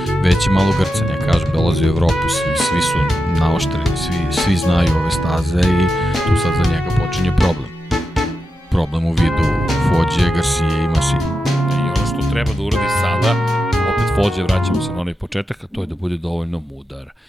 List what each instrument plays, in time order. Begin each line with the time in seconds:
Already playing: tine electric piano C#3 F#3 B3 E4 F#4
0.06 fingered electric bass F#1, trumpet A4, closed hi-hat
0.30 fingered electric bass A1, tine electric piano C#3 F#3 B3 E4 A4, trumpet B4, kick, closed hi-hat
0.58 snare
0.70 fingered electric bass F#1, snare
0.83 trumpet C#5, snare
0.94 fingered electric bass A2, tine electric piano C#3 F#3 B3 E4 A4, high tom
1.07 muted fingered electric bass stroke, high tom
1.20 fingered electric bass F#1, mid tom
1.33 kick, mid tom
1.46 mid tom
1.56 fingered electric bass A1, tine electric piano C#3 F#3 B3 E4 F#4, mid tom
1.71 floor tom
1.83 fingered electric bass F1, floor tom
1.96 floor tom
2.06 fingered electric bass E1, tine electric piano C#3 F#3 B3 E4 A4, string section E3 A3 F#4 D5, trumpet B4, kick, closed hi-hat
2.34 trumpet C#5, snare, closed hi-hat
2.47 fingered electric bass D2
2.58 trumpet B4, snare, closed hi-hat
2.71 fingered electric bass E2, tine electric piano C#3 F#3 B3 E4 A4
2.85 muted fingered electric bass stroke, closed hi-hat
2.97 fingered electric bass D2
3.09 trumpet A4, kick, snare, closed hi-hat
3.33 fingered electric bass E1, tine electric piano C#3 F#3 B3 E4 G#4, closed hi-hat
3.61 fingered electric bass D2, trumpet E4, closed hi-hat
3.84 fingered electric bass E1, tine electric piano C#3 F#3 B3 E4 G#4, trumpet F#4, string section G#5, kick, closed hi-hat
4.12 snare, closed hi-hat
4.23 fingered electric bass D2
4.37 trumpet A4, snare, closed hi-hat
4.48 fingered electric bass E2, tine electric piano C#3 F#3 B3 E4 A4
4.61 trumpet C#5, muted fingered electric bass stroke, closed hi-hat
4.74 fingered electric bass D2
4.87 trumpet B4, kick, closed hi-hat
5.11 fingered electric bass E1, tine electric piano C#3 F#3 B3 E4 A4, kick, closed hi-hat
5.37 fingered electric bass D2, closed hi-hat
5.61 fingered electric bass A1, tine electric piano C#3 F#3 B3 E4 A4, string section C#3 B3 F#4, trumpet A4, kick, closed hi-hat
5.89 snare, closed hi-hat
6.01 fingered electric bass F#1
6.14 trumpet G#4, snare, closed hi-hat
6.24 fingered electric bass A2, tine electric piano C#3 F#3 B3 E4 B4
6.39 muted fingered electric bass stroke, snare, closed hi-hat
6.50 fingered electric bass F#1
6.64 trumpet F#4, kick, closed hi-hat
6.89 fingered electric bass A1, tine electric piano C#3 F#3 B3 E4 A4, closed hi-hat
7.14 fingered electric bass F#1, snare, closed hi-hat
7.39 fingered electric bass E2, string section E3 D4, tine electric piano B3 D4 E4, trumpet A4, kick, snare
7.91 fingered electric bass E2, tine electric piano B3 D4 E4, trumpet A4, kick, snare
8.16 fingered electric bass E2, tine electric piano B3 D4 E4, trumpet A4, kick, snare
8.41 string section F3 C4 C#4 G4
9.17 fingered electric bass G#1, tine electric piano A#2 D#3 G#3 C#4 F4, trombone G#3, trumpet C5, kick, closed hi-hat
9.42 fingered electric bass G#1, closed hi-hat
9.55 tine electric piano A#2 D#3 G#3 C#4 F#4
9.67 fingered electric bass C#2, trombone F#3, trumpet A#4, snare, closed hi-hat
9.94 closed hi-hat
10.18 fingered electric bass G#1, trombone F3, trumpet G#4, kick, closed hi-hat
10.44 fingered electric bass C#2, closed hi-hat
10.56 fingered electric bass D#2
10.70 closed hi-hat
10.81 muted fingered electric bass stroke
10.95 fingered electric bass C#2, trombone C#3, trumpet F4, kick, closed hi-hat
11.08 tine electric piano C#3 F3 A3 B3 E4
11.20 fingered electric bass F2, trombone C#3, trumpet E4, snare, closed hi-hat
11.44 fingered electric bass C#3, tine electric piano C#3 F3 A3 B3 G4, trombone C#3, trumpet F4, snare, closed hi-hat
11.58 tine electric piano C#3 F3 A3 B3 G4
11.71 closed hi-hat
11.95 fingered electric bass A1, tine electric piano C#3 F3 A3 B3 C#4, kick, snare, closed hi-hat
12.20 fingered electric bass C#2, snare, closed hi-hat
12.46 kick, snare, closed hi-hat
12.72 fingered electric bass F#2, tine electric piano A#2 D#3 G#3 C#4 F#4, trombone G#3, trumpet C5, kick, closed hi-hat
12.83 muted fingered electric bass stroke
12.95 fingered electric bass F#2, closed hi-hat
13.10 tine electric piano A#2 D#3 G#3 C#4 F#4
13.21 fingered electric bass A#2, trombone F#3, trumpet A#4, snare, closed hi-hat
13.48 snare, closed hi-hat
13.73 fingered electric bass F#2, trombone D#3, trumpet G#4, kick, closed hi-hat
13.97 fingered electric bass A#2, snare, closed hi-hat
14.09 fingered electric bass C#2
14.23 trombone D#3, trumpet F#4, closed hi-hat
14.35 muted fingered electric bass stroke
14.49 fingered electric bass F#2, trombone C#3, trumpet F4, kick, closed hi-hat
14.61 tine electric piano A#2 D#3 G#3 C#4 F#4
14.73 fingered electric bass D#3, trumpet D#4, closed hi-hat
14.78 trombone B2